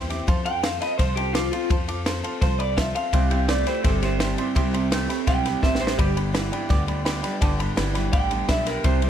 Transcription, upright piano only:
0.10 0.21 E5 medium
0.10 0.21 G5 medium
0.10 0.21 D6 loud
0.27 0.38 F5 loud
0.27 0.39 A5 loud
0.27 0.39 C6 loud
0.46 0.56 F5 medium
0.46 0.57 A5 medium
0.46 0.57 C6 medium
0.63 0.74 F5 medium
0.63 0.74 A5 medium
0.63 0.75 C6 medium
0.81 0.92 F5 medium
0.81 0.92 A5 medium
0.81 0.92 B5 medium
0.99 1.10 F5 medium
0.99 1.10 A5 medium
0.99 1.10 C6 loud
1.17 1.27 F5 medium
1.17 1.28 A5 medium
1.17 1.28 C6 medium
1.34 1.45 F5 medium
1.34 1.45 A5 medium
1.34 1.46 D6 loud
1.52 1.63 F5 medium
1.52 1.63 A5 medium
1.52 1.64 C6 medium
1.70 1.81 F5 medium
1.70 1.81 A5 medium
1.70 1.81 C6 loud
1.88 1.99 F5 medium
1.88 1.99 A5 medium
1.88 1.99 D6 loud
2.06 2.17 F5 medium
2.06 2.17 A5 medium
2.06 2.17 C6 loud
2.23 2.34 F5 medium
2.23 2.35 A5 medium
2.23 2.35 C6 loud
2.42 2.52 F5 medium
2.42 2.53 A5 medium
2.42 2.53 C6 loud
2.59 2.70 F5 medium
2.59 2.70 A5 medium
2.59 2.70 B5 medium
2.77 2.88 F5 medium
2.77 2.88 A5 medium
2.77 2.88 C6 loud
2.95 3.06 F5 medium
2.95 3.06 A5 medium
2.95 3.06 C6 medium
3.13 3.24 E5 medium
3.13 3.24 G5 medium
3.13 3.24 C6 loud
3.31 3.42 E5 medium
3.31 3.42 G5 medium
3.31 3.42 C6 medium
3.49 3.59 E5 medium
3.49 3.60 G5 medium
3.49 3.60 C6 medium
3.66 3.77 E5 medium
3.66 3.78 G5 medium
3.66 3.78 B5 medium
3.84 3.95 E5 medium
3.84 3.95 G5 medium
3.84 3.95 C6 loud
4.02 4.13 E5 medium
4.02 4.13 G5 medium
4.02 4.14 C6 medium
4.20 4.31 E5 loud
4.20 4.31 G5 medium
4.20 4.31 C6 loud
4.38 4.49 E5 loud
4.38 4.49 G5 medium
4.38 4.49 C6 loud
4.55 4.66 E5 loud
4.55 4.67 G5 loud
4.55 4.67 C6 loud
4.73 4.84 E5 medium
4.73 4.84 G5 medium
4.73 4.85 C6 loud
4.91 5.02 E5 medium
4.91 5.02 G5 medium
4.91 5.02 C6 medium
5.09 5.20 E5 medium
5.09 5.20 G5 medium
5.09 5.20 B5 loud
5.26 5.38 E5 loud
5.26 5.38 G5 medium
5.26 5.38 C6 loud
5.45 5.56 E5 medium
5.45 5.56 G5 medium
5.45 5.56 B5 medium
5.63 5.74 E5 medium
5.63 5.74 G5 medium
5.63 5.74 C6 loud
5.80 5.91 E5 medium
5.80 5.92 G5 medium
5.80 5.92 C6 medium
5.98 6.09 D5 medium
5.98 6.09 G5 medium
5.98 6.10 B5 loud
6.16 6.27 D5 medium
6.16 6.27 G5 medium
6.16 6.27 B5 medium
6.33 6.45 D5 medium
6.33 6.45 G5 medium
6.33 6.45 B5 loud
6.52 6.63 D5 loud
6.52 6.63 G5 medium
6.52 6.63 B5 loud
6.69 6.81 D5 loud
6.69 6.81 G5 loud
6.69 6.81 D6 loud
6.88 6.99 D5 medium
6.88 6.99 G5 medium
6.88 6.99 B5 loud
7.05 7.16 D5 loud
7.05 7.16 G5 loud
7.05 7.16 B5 loud
7.23 7.34 D5 loud
7.23 7.34 G5 medium
7.23 7.34 B5 loud
7.41 7.52 D5 loud
7.41 7.52 G5 loud
7.41 7.52 A5 loud
7.59 7.70 D5 medium
7.59 7.70 G5 medium
7.59 7.70 B5 loud
7.77 7.88 D5 medium
7.77 7.88 G5 medium
7.77 7.88 B5 loud
7.94 8.05 D5 loud
7.94 8.06 G5 medium
7.94 8.06 B5 loud
8.12 8.23 D5 medium
8.12 8.23 G5 medium
8.12 8.24 B5 loud
8.30 8.41 D5 medium
8.30 8.42 G5 medium
8.30 8.42 A5 medium
8.48 8.59 D5 loud
8.48 8.59 G5 medium
8.48 8.60 B5 loud
8.66 8.77 D5 medium
8.66 8.77 G5 medium
8.66 8.77 B5 medium
8.84 8.95 E5 medium
8.84 8.95 G5 medium
8.84 8.95 C6 loud
9.01 9.09 E5 medium
9.01 9.09 G5 medium
9.01 9.09 C6 medium

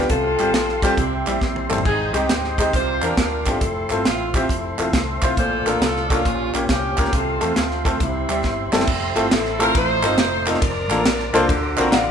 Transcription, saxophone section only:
0.00 0.11 B4 loud
0.10 0.94 C4 medium
0.10 0.94 F4 medium
0.10 0.94 A4 loud
0.97 1.27 C4 medium
0.97 1.27 E4 medium
0.97 1.26 G4 medium
1.28 1.82 G3 medium
1.28 1.82 C4 medium
1.28 1.68 E4 medium
1.87 2.14 C4 medium
1.87 2.14 D#4 medium
1.87 2.13 G#4 loud
2.15 2.70 C4 medium
2.15 2.69 D#4 medium
2.15 2.56 G4 medium
2.60 2.74 C5 medium
2.73 3.03 F4 medium
2.73 3.57 G4 medium
2.73 3.02 C5 loud
3.04 3.58 D4 medium
3.04 3.58 F4 medium
3.04 3.48 A#4 loud
3.48 4.31 C4 medium
3.48 4.31 E4 medium
3.48 4.07 A4 loud
4.07 4.35 F4 medium
4.35 5.18 A3 medium
4.35 5.19 C4 medium
4.35 4.94 E4 medium
5.22 5.36 F4 medium
5.39 6.10 F4 medium
5.39 5.83 A4 medium
5.39 5.65 C5 loud
5.67 5.81 A#4 medium
5.84 6.11 A4 medium
6.10 6.52 C#4 medium
6.10 6.52 F4 medium
6.69 7.09 C#4 medium
6.69 7.13 G4 medium
7.13 7.56 C4 medium
7.13 7.57 F4 medium
7.13 7.57 A4 medium
7.58 7.98 A3 medium
7.58 7.98 C4 medium
7.58 8.01 F4 medium
8.02 8.85 G3 medium
8.02 8.74 C4 medium
8.02 8.70 E4 medium
8.75 9.58 C4 medium
8.75 9.57 E4 medium
8.75 9.29 G4 medium
9.33 9.61 A4 loud
9.61 9.76 A#4 loud
9.76 10.59 D#4 medium
9.76 10.59 F4 medium
9.76 10.44 C5 loud
10.48 11.76 D4 medium
10.48 11.79 A#4 loud

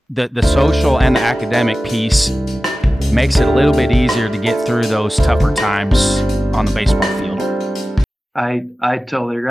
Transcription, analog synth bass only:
0.43 0.94 D2 loud
1.01 1.07 C2 soft
2.26 2.57 C2 medium
2.84 2.96 C2 medium
2.99 3.31 C#2 medium
3.36 3.87 D2 loud
3.94 3.99 D2 soft
5.19 5.38 D2 medium
5.41 5.53 D3 medium
5.92 6.75 G1 medium
6.87 6.92 C2 soft

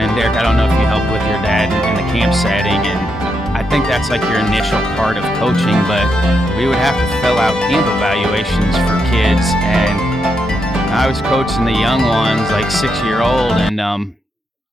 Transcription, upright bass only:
0.00 0.16 A1 medium
0.20 0.42 B1 medium
0.45 0.83 C2 medium
0.95 1.33 G1 medium
1.45 1.84 F2 medium
1.95 2.33 C2 medium
2.45 2.84 G2 loud
2.96 3.34 D2 medium
3.46 3.84 G1 medium
3.96 4.34 D2 medium
4.46 4.85 G1 loud
4.97 5.35 D2 medium
5.48 5.86 F1 medium
5.97 6.35 C2 medium
6.47 6.85 G1 medium
6.98 7.36 D2 medium
7.48 7.86 G1 medium
7.98 8.19 A1 medium
8.23 8.44 G1 medium
8.48 8.86 F1 loud
8.99 9.37 C2 medium
9.49 9.87 F1 medium
9.98 10.37 C2 medium
10.49 10.87 G1 medium
10.99 11.37 D2 medium
11.49 11.87 G1 medium
11.99 12.38 D2 medium
12.49 12.87 G1 loud
12.99 13.21 A1 medium
13.24 13.46 G1 medium
13.49 13.69 F1 medium

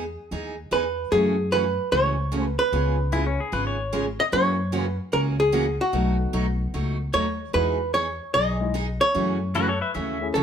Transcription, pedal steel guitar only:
3.13 3.26 E4 medium
3.27 3.39 C#4 medium
3.40 3.53 G#4 medium
3.53 3.66 B4 medium
3.67 4.05 C#5 medium
9.55 9.68 F#4 medium
9.55 9.68 B4 medium
9.68 9.80 A4 medium
9.68 9.81 C#5 medium
9.81 9.94 B4 medium
9.81 9.93 E5 medium
9.95 10.27 E5 medium

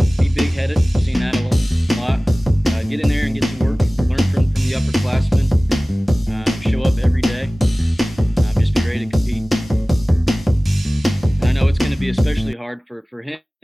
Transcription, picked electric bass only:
0.00 0.12 E1 loud
0.18 0.31 E1 loud
0.38 0.50 E1 loud
0.56 0.69 E1 medium
0.76 0.89 E1 medium
0.94 1.07 E1 medium
1.14 1.26 B1 medium
1.33 1.46 G#1 medium
1.51 1.64 A1 medium
1.71 1.83 E2 medium
1.89 2.02 A1 loud
2.08 2.21 A1 medium
2.27 2.40 A1 loud
2.46 2.59 G1 medium
2.65 2.78 E2 loud
2.83 2.97 A2 medium
3.03 3.16 A1 medium
3.22 3.35 A2 loud
3.41 3.54 A1 medium
3.61 3.74 A2 loud
3.80 3.93 A1 loud
3.98 4.11 E2 medium
4.18 4.31 F#1 medium
4.36 4.49 G1 medium
4.56 4.69 G1 medium
4.75 4.88 D2 medium
4.95 5.07 G1 medium
5.13 5.26 G1 loud
5.32 5.45 G1 loud
5.51 5.64 E1 medium
5.69 5.83 D2 medium
5.89 6.02 G2 medium
6.08 6.21 A1 medium
6.27 6.40 A2 medium
6.46 6.59 A1 medium
6.65 6.78 A2 medium
6.85 6.97 A1 loud
7.03 7.16 E2 medium
7.23 7.36 A1 medium
7.42 7.55 A1 medium
7.61 7.74 A1 medium
7.79 7.92 E2 medium
7.99 8.12 A1 medium
8.18 8.31 A1 medium
8.37 8.50 A1 medium
8.56 8.69 G1 medium
8.75 8.88 E2 medium
8.94 9.07 A2 medium
9.13 9.26 A1 loud
9.32 9.45 A2 medium
9.51 9.64 A1 loud
9.70 9.83 A2 medium
9.89 10.02 A1 medium
10.09 10.21 E2 medium
10.27 10.40 A1 loud
10.47 10.59 G1 medium
10.66 10.78 G1 loud
10.85 10.98 D2 loud
11.04 11.17 G1 loud
11.23 11.36 G1 medium
11.42 11.55 G1 loud
11.61 11.74 E1 medium
11.80 11.92 D2 medium
11.99 12.12 B1 medium
12.18 12.30 A1 loud
12.37 12.50 A2 medium

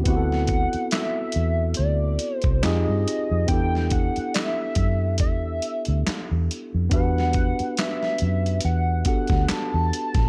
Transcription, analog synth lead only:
0.07 0.88 F#5 loud
0.92 1.73 E5 loud
1.77 2.36 D5 medium
2.36 2.64 C5 medium
2.62 3.48 D#5 medium
3.48 3.93 G5 loud
3.92 4.34 F#5 medium
4.34 5.16 E5 loud
5.20 6.45 E5 medium
6.93 7.74 F#5 loud
7.79 8.60 E5 medium
8.65 9.04 F#5 medium
9.07 9.52 F#5 medium
9.51 10.29 A5 loud

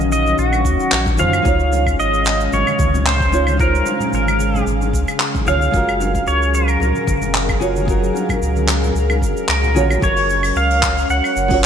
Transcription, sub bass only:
0.00 0.34 A#1 medium
0.38 0.66 A#1 medium
0.65 0.77 D#2 loud
0.92 1.20 A#1 medium
1.19 1.41 F#2 medium
1.45 1.95 C#2 loud
1.99 2.49 G#1 medium
2.52 2.64 G#1 medium
2.79 3.83 C#2 loud
4.13 4.63 G#1 medium
4.67 4.95 G#1 medium
4.93 5.05 C#2 loud
5.47 5.69 C#2 medium
5.74 6.24 F#1 loud
6.27 6.77 C#2 medium
6.81 6.93 C#2 medium
7.08 8.11 F#1 loud
8.41 8.91 C#2 medium
8.95 9.24 C#2 medium
9.22 9.34 F#1 loud
9.49 9.77 C#2 medium
9.76 9.98 A#1 loud
10.03 10.52 F#1 medium
10.56 11.06 C#2 medium
11.10 11.21 C#2 medium
11.36 11.66 F#1 loud

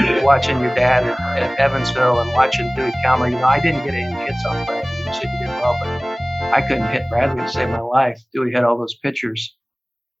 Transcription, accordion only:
0.06 0.18 A3 medium
0.06 0.18 C4 medium
0.06 0.19 F4 medium
0.06 0.19 A4 medium
0.42 0.55 A3 medium
0.42 0.55 C4 medium
0.42 0.56 F4 medium
0.42 0.56 A4 medium
0.60 0.73 A3 medium
0.60 0.73 C4 medium
0.60 0.73 F4 medium
0.60 0.74 A4 medium
1.00 1.13 A#3 medium
1.00 1.13 D4 medium
1.00 1.13 F4 medium
1.00 1.14 A#4 medium
1.40 1.53 A#3 medium
1.40 1.53 D4 medium
1.40 1.54 F4 medium
1.40 1.54 A#4 medium
1.77 1.90 A#3 medium
1.77 1.91 D4 medium
1.77 1.91 F4 medium
1.77 1.91 A#4 medium
1.95 2.08 A#3 medium
1.95 2.08 D4 medium
1.95 2.08 F4 medium
1.95 2.09 A#4 medium
2.36 2.48 A3 medium
2.36 2.49 C4 medium
2.36 2.49 F4 medium
2.36 2.49 A4 medium
2.76 2.88 A3 medium
2.76 2.89 C4 medium
2.76 2.89 F4 medium
2.76 2.89 A4 medium
3.14 3.26 A3 medium
3.14 3.26 C4 medium
3.14 3.27 F4 medium
3.14 3.27 A4 medium
3.31 3.43 A3 medium
3.31 3.44 C4 medium
3.31 3.44 F4 medium
3.31 3.45 A4 medium
3.73 3.84 A#3 medium
3.73 3.85 D4 medium
3.73 3.85 F4 medium
3.73 3.85 A#4 medium
4.12 4.24 A#3 medium
4.12 4.25 D4 medium
4.12 4.25 F4 medium
4.12 4.25 A#4 medium
4.50 4.62 A#3 medium
4.50 4.62 D4 medium
4.50 4.63 F4 medium
4.50 4.63 A#4 medium
4.67 4.79 A#3 medium
4.67 4.79 D4 medium
4.67 4.80 F4 medium
4.67 4.80 A#4 medium
5.06 5.18 A3 medium
5.06 5.19 C4 medium
5.06 5.19 F4 medium
5.06 5.19 A4 medium
5.46 5.59 A3 medium
5.46 5.59 C4 medium
5.46 5.59 F4 medium
5.46 5.60 A4 medium
5.83 5.96 A3 medium
5.83 5.96 C4 medium
5.83 5.97 F4 medium
5.83 5.97 A4 medium
6.01 6.13 A3 medium
6.01 6.13 C4 medium
6.01 6.14 F4 medium
6.01 6.14 A4 medium
6.40 6.53 A3 medium
6.40 6.53 C4 medium
6.40 6.54 F4 medium
6.40 6.54 A4 medium
6.80 6.93 A3 medium
6.80 6.93 C4 medium
6.80 6.94 F4 medium
6.80 6.94 A4 medium
7.19 7.31 A3 medium
7.19 7.32 C4 medium
7.19 7.32 F4 medium
7.19 7.32 A4 medium
7.36 7.49 A3 medium
7.36 7.49 C4 medium
7.36 7.49 F4 medium
7.36 7.50 A4 medium
7.55 7.75 A3 medium
7.55 7.75 C4 medium
7.55 7.76 F4 medium
7.55 7.75 A4 medium

